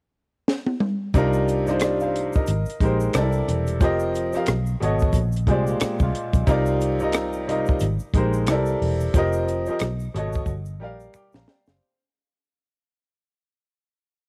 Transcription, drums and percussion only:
0.48 snare
0.66 high tom
0.80 mid tom
1.14 kick, closed hi-hat, shaker
1.33 shaker
1.48 closed hi-hat, shaker
1.67 cross-stick, shaker
1.80 finger snap, cross-stick, closed hi-hat, shaker
2.00 shaker
2.16 closed hi-hat
2.33 kick, shaker
2.46 closed hi-hat, shaker
2.66 shaker
2.70 closed hi-hat
2.80 kick, closed hi-hat
3.00 shaker
3.13 finger snap, cross-stick, closed hi-hat, shaker
3.32 shaker
3.48 cross-stick, closed hi-hat
3.67 closed hi-hat, shaker
3.81 kick, closed hi-hat, shaker
3.99 shaker
4.15 closed hi-hat, shaker
4.33 cross-stick, shaker
4.46 finger snap, cross-stick, closed hi-hat, shaker
4.66 shaker
4.82 closed hi-hat
4.99 kick, shaker
5.13 kick, closed hi-hat, shaker
5.32 shaker
5.36 closed hi-hat
5.47 kick, closed hi-hat
5.67 shaker
5.80 finger snap, cross-stick, closed hi-hat, shaker
5.99 kick, shaker
6.15 closed hi-hat
6.33 kick, closed hi-hat, shaker
6.47 kick, closed hi-hat, shaker
6.66 shaker
6.81 closed hi-hat, shaker
7.00 shaker
7.12 finger snap, cross-stick, closed hi-hat, shaker
7.33 shaker
7.49 closed hi-hat
7.66 kick, shaker
7.80 closed hi-hat, shaker
7.99 shaker
8.14 kick, closed hi-hat
8.33 shaker
8.46 finger snap, cross-stick, closed hi-hat, shaker
8.66 shaker
8.82 open hi-hat
9.00 shaker
9.14 kick, closed hi-hat, shaker
9.33 shaker
9.48 closed hi-hat, shaker
9.66 shaker
9.79 finger snap, cross-stick, closed hi-hat, shaker
10.00 shaker
10.16 closed hi-hat
10.33 kick, shaker
10.46 kick, shaker
10.65 shaker
11.00 shaker
11.14 finger snap, shaker
11.32 snare, shaker
11.48 snare
11.66 snare, shaker

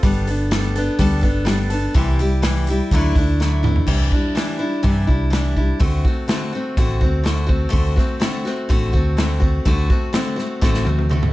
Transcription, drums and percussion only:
0.03 kick, open hi-hat
0.28 open hi-hat
0.51 snare, open hi-hat
0.76 open hi-hat
0.99 kick, open hi-hat
1.23 kick, open hi-hat
1.46 snare, open hi-hat
1.70 open hi-hat
1.94 kick, open hi-hat
2.19 open hi-hat
2.43 snare, open hi-hat
2.67 open hi-hat
2.91 kick, open hi-hat
3.15 kick, open hi-hat
3.41 snare
3.64 mid tom
3.76 floor tom
3.87 kick, crash
4.12 kick
4.37 snare, open hi-hat
4.84 kick, open hi-hat
5.08 kick
5.33 snare, open hi-hat
5.56 kick
5.80 kick, open hi-hat
6.05 kick
6.29 snare, open hi-hat
6.77 kick, open hi-hat
7.01 kick
7.25 snare, open hi-hat
7.49 kick
7.73 kick, open hi-hat
7.98 kick, snare
8.21 snare, open hi-hat
8.46 snare
8.70 kick, open hi-hat
8.94 kick
9.18 snare, open hi-hat
9.42 kick
9.66 kick, open hi-hat
9.90 kick
10.13 snare, open hi-hat
10.39 snare
10.62 kick, snare
10.74 snare
10.86 high tom
10.99 high tom
11.11 mid tom
11.23 mid tom

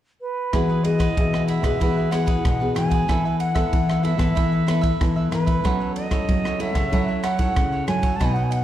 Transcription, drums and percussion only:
0.53 kick, cross-stick, ride
0.85 ride
1.00 kick, cross-stick, ride
1.17 kick, ride
1.34 cross-stick
1.48 ride
1.64 kick, cross-stick, ride
1.81 kick, ride
2.12 cross-stick, ride
2.27 kick, ride
2.45 kick, cross-stick, ride
2.76 cross-stick, ride
2.91 kick, ride
3.09 kick, cross-stick, ride
3.40 ride
3.55 kick, cross-stick, ride
3.73 kick, ride
3.90 cross-stick
4.05 ride
4.19 kick, cross-stick, ride
4.37 kick, ride
4.68 cross-stick, ride
4.83 kick, ride
5.01 kick, cross-stick, ride
5.32 cross-stick, ride
5.47 kick, ride
5.65 kick, cross-stick, ride
5.96 ride
6.11 kick, cross-stick, ride
6.29 kick, ride
6.45 cross-stick
6.60 ride
6.75 kick, cross-stick, ride
6.93 kick, ride
7.24 cross-stick, ride
7.39 kick, ride
7.56 kick, cross-stick, ride
7.88 cross-stick, ride
8.03 kick, ride
8.21 kick, cross-stick, ride
8.52 ride

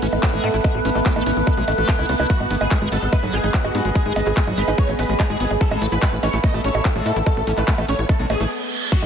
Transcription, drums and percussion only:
0.02 open hi-hat
0.13 closed hi-hat, high bongo
0.23 kick, clap, closed hi-hat
0.44 open hi-hat, high bongo
0.54 closed hi-hat
0.64 kick, closed hi-hat, high bongo
0.85 open hi-hat
0.95 clap, closed hi-hat, high bongo
1.06 kick, clap, closed hi-hat
1.16 high bongo
1.26 open hi-hat
1.37 closed hi-hat
1.47 kick, closed hi-hat, high bongo
1.68 open hi-hat, high bongo
1.78 closed hi-hat
1.89 kick, clap, closed hi-hat
1.99 high bongo
2.09 open hi-hat
2.20 closed hi-hat, high bongo
2.30 kick, closed hi-hat
2.40 high bongo
2.51 open hi-hat
2.61 closed hi-hat, high bongo
2.71 kick, clap, closed hi-hat
2.92 open hi-hat, high bongo
3.02 closed hi-hat
3.13 kick, closed hi-hat, high bongo
3.33 open hi-hat
3.44 closed hi-hat, high bongo
3.54 kick, clap, closed hi-hat
3.64 high bongo
3.75 open hi-hat
3.85 closed hi-hat
3.95 kick, closed hi-hat, high bongo
4.16 open hi-hat, high bongo
4.26 clap, closed hi-hat
4.37 kick, clap, closed hi-hat
4.47 high bongo
4.58 open hi-hat
4.68 closed hi-hat, high bongo
4.78 kick, closed hi-hat
4.99 open hi-hat, high bongo
5.09 closed hi-hat
5.20 kick, clap, closed hi-hat, high bongo
5.40 open hi-hat
5.51 closed hi-hat, high bongo
5.61 kick, closed hi-hat
5.71 high bongo
5.82 open hi-hat
5.92 closed hi-hat
6.02 kick, clap, closed hi-hat, high bongo
6.23 open hi-hat, high bongo
6.33 closed hi-hat
6.44 kick, closed hi-hat
6.54 high bongo
6.64 open hi-hat
6.75 closed hi-hat, high bongo
6.85 kick, clap, closed hi-hat
7.06 open hi-hat, high bongo
7.16 closed hi-hat
7.26 kick, closed hi-hat, high bongo
7.37 closed hi-hat
7.47 open hi-hat
7.58 clap, closed hi-hat, high bongo
7.68 kick, clap, closed hi-hat
7.78 closed hi-hat, high bongo
7.89 open hi-hat
7.99 closed hi-hat
8.09 kick, closed hi-hat, high bongo
8.20 closed hi-hat
8.30 open hi-hat, high bongo
8.40 closed hi-hat
8.71 closed hi-hat
8.76 closed hi-hat
8.82 closed hi-hat
8.87 closed hi-hat
8.92 kick, crash
9.02 closed hi-hat, high bongo

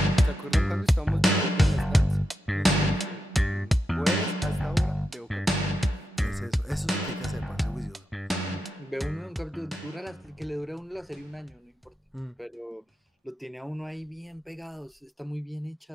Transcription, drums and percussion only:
0.18 kick, closed hi-hat
0.53 kick, closed hi-hat
0.89 kick, closed hi-hat
1.24 snare, closed hi-hat, tambourine
1.60 kick, open hi-hat
1.95 kick, closed hi-hat
2.30 closed hi-hat
2.65 snare, closed hi-hat, tambourine
3.01 closed hi-hat
3.36 kick, closed hi-hat
3.71 kick, closed hi-hat
4.06 snare, closed hi-hat, tambourine
4.42 closed hi-hat
4.77 kick, closed hi-hat
5.12 closed hi-hat
5.47 snare, closed hi-hat, tambourine
5.83 kick, closed hi-hat
6.18 kick, closed hi-hat
6.53 kick, closed hi-hat
6.89 snare, closed hi-hat, tambourine
7.24 closed hi-hat
7.59 kick, closed hi-hat
7.95 closed hi-hat
8.30 snare, closed hi-hat, tambourine
8.66 closed hi-hat
9.01 kick, closed hi-hat
9.36 kick, closed hi-hat
9.71 snare, closed hi-hat, tambourine
10.07 closed hi-hat
10.42 kick, closed hi-hat
10.77 closed hi-hat
11.12 snare, closed hi-hat, tambourine
11.48 kick, closed hi-hat
11.83 kick, closed hi-hat
12.18 kick, closed hi-hat
12.53 snare, closed hi-hat
12.71 high tom
12.89 mid tom, open hi-hat
13.06 floor tom

